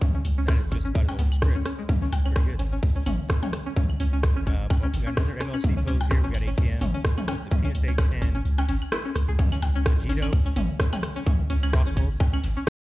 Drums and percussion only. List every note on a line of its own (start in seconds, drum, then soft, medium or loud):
0.01 kick loud
0.01 closed hi-hat medium
0.01 mid tom medium
0.01 cabasa medium
0.15 cabasa soft
0.24 closed hi-hat medium
0.24 open hi-hat loud
0.38 cabasa soft
0.48 kick loud
0.48 cross-stick medium
0.48 snare loud
0.48 closed hi-hat medium
0.48 cabasa medium
0.48 claves soft
0.61 cabasa soft
0.71 kick medium
0.71 closed hi-hat medium
0.71 open hi-hat medium
0.85 cabasa soft
0.95 kick loud
0.95 closed hi-hat medium
0.95 cabasa medium
1.09 percussion blips medium
1.19 snare medium
1.19 closed hi-hat medium
1.19 open hi-hat loud
1.32 claves soft
1.42 kick loud
1.42 cross-stick medium
1.42 snare loud
1.42 closed hi-hat medium
1.42 cabasa medium
1.66 cross-stick medium
1.66 closed hi-hat medium
1.66 open hi-hat loud
1.89 kick loud
1.89 closed hi-hat loud
1.89 mid tom medium
1.89 cabasa medium
2.02 snare soft
2.02 cabasa soft
2.12 closed hi-hat medium
2.12 open hi-hat medium
2.12 percussion blips medium
2.26 closed hi-hat soft
2.26 cabasa soft
2.26 claves soft
2.36 kick loud
2.36 cross-stick medium
2.36 snare loud
2.36 closed hi-hat medium
2.36 cabasa medium
2.49 cabasa soft
2.59 snare soft
2.59 closed hi-hat medium
2.59 open hi-hat medium
2.72 closed hi-hat soft
2.72 cabasa soft
2.83 kick loud
2.83 open hi-hat medium
2.83 cabasa medium
3.06 closed hi-hat medium
3.06 mid tom medium
3.06 open hi-hat medium
3.06 claves soft
3.29 kick loud
3.29 cross-stick medium
3.29 snare loud
3.29 closed hi-hat medium
3.29 cabasa medium
3.43 mid tom medium
3.43 percussion blips medium
3.53 cross-stick medium
3.53 closed hi-hat medium
3.53 open hi-hat loud
3.76 kick loud
3.76 closed hi-hat medium
3.76 mid tom medium
3.76 cabasa medium
3.90 cabasa soft
3.90 claves soft
4.00 closed hi-hat medium
4.00 open hi-hat medium
4.13 cabasa soft
4.23 kick loud
4.23 cross-stick medium
4.23 snare loud
4.23 closed hi-hat medium
4.23 cabasa medium
4.36 cabasa soft
4.47 kick medium
4.47 closed hi-hat medium
4.47 open hi-hat medium
4.60 cabasa soft
4.70 kick loud
4.70 closed hi-hat medium
4.70 percussion blips medium
4.70 cabasa medium
4.70 claves soft
4.94 snare medium
4.94 closed hi-hat medium
4.94 open hi-hat medium
5.17 kick loud
5.17 cross-stick medium
5.17 snare loud
5.17 closed hi-hat medium
5.17 cabasa medium
5.40 cross-stick medium
5.40 closed hi-hat medium
5.40 open hi-hat medium
5.54 claves soft
5.64 kick loud
5.64 closed hi-hat medium
5.64 mid tom medium
5.64 cabasa medium
5.76 snare soft
5.76 cabasa soft
5.88 closed hi-hat medium
5.88 open hi-hat medium
6.01 closed hi-hat soft
6.01 percussion blips medium
6.01 cabasa soft
6.11 kick loud
6.11 cross-stick medium
6.11 snare loud
6.11 closed hi-hat medium
6.11 cabasa medium
6.24 cabasa soft
6.34 snare soft
6.34 closed hi-hat medium
6.34 open hi-hat medium
6.34 claves soft
6.47 closed hi-hat soft
6.47 cabasa soft
6.57 kick loud
6.57 open hi-hat medium
6.57 cabasa medium
6.81 closed hi-hat medium
6.81 mid tom medium
6.81 open hi-hat medium
7.05 kick loud
7.05 cross-stick medium
7.05 snare loud
7.05 closed hi-hat medium
7.05 cabasa medium
7.18 mid tom medium
7.18 claves soft
7.28 cross-stick medium
7.28 closed hi-hat medium
7.28 open hi-hat medium
7.28 percussion blips medium
7.51 kick loud
7.51 closed hi-hat medium
7.51 mid tom loud
7.51 cabasa medium
7.65 cabasa soft
7.75 closed hi-hat medium
7.75 open hi-hat medium
7.88 open hi-hat soft
7.88 cabasa soft
7.98 kick loud
7.98 cross-stick medium
7.98 snare loud
7.98 closed hi-hat medium
7.98 cabasa medium
7.98 claves soft
8.11 open hi-hat soft
8.11 cabasa soft
8.22 kick medium
8.22 closed hi-hat medium
8.22 open hi-hat medium
8.35 cabasa soft
8.45 closed hi-hat medium
8.45 cabasa medium
8.58 percussion blips medium
8.58 cabasa soft
8.69 snare medium
8.69 closed hi-hat medium
8.69 open hi-hat medium
8.82 cabasa soft
8.82 claves soft
8.92 cross-stick loud
8.92 snare loud
8.92 closed hi-hat medium
8.92 cabasa medium
9.05 cabasa soft
9.15 cross-stick medium
9.15 closed hi-hat medium
9.15 open hi-hat medium
9.29 cabasa soft
9.39 kick loud
9.39 closed hi-hat medium
9.39 mid tom medium
9.39 cabasa medium
9.52 snare soft
9.52 cabasa soft
9.52 claves medium
9.62 closed hi-hat medium
9.62 open hi-hat medium
9.62 percussion blips medium
9.76 closed hi-hat soft
9.76 cabasa soft
9.86 kick loud
9.86 cross-stick loud
9.86 snare loud
9.86 closed hi-hat medium
9.86 cabasa medium
9.99 cabasa soft
10.09 snare soft
10.09 closed hi-hat medium
10.09 open hi-hat medium
10.22 closed hi-hat soft
10.22 cabasa soft
10.22 claves medium
10.33 kick loud
10.33 open hi-hat medium
10.33 cabasa medium
10.46 cabasa soft
10.56 closed hi-hat medium
10.56 mid tom loud
10.56 open hi-hat loud
10.69 cabasa soft
10.79 kick loud
10.79 cross-stick loud
10.79 snare loud
10.79 closed hi-hat medium
10.79 cabasa medium
10.93 mid tom medium
10.93 percussion blips medium
10.93 cabasa soft
10.93 claves medium
11.03 cross-stick medium
11.03 closed hi-hat medium
11.03 open hi-hat loud
11.27 kick loud
11.27 closed hi-hat medium
11.27 mid tom loud
11.27 cabasa medium
11.40 cabasa soft
11.50 closed hi-hat medium
11.50 open hi-hat loud
11.63 cabasa soft
11.63 claves medium
11.73 kick loud
11.73 cross-stick medium
11.73 snare loud
11.73 closed hi-hat loud
11.73 cabasa medium
11.86 cabasa soft
11.97 kick medium
11.97 closed hi-hat medium
11.97 open hi-hat loud
12.10 cabasa soft
12.20 kick loud
12.20 closed hi-hat loud
12.20 percussion blips medium
12.20 cabasa medium
12.33 cabasa soft
12.33 claves medium
12.43 snare medium
12.43 closed hi-hat medium
12.43 open hi-hat loud
12.57 cabasa soft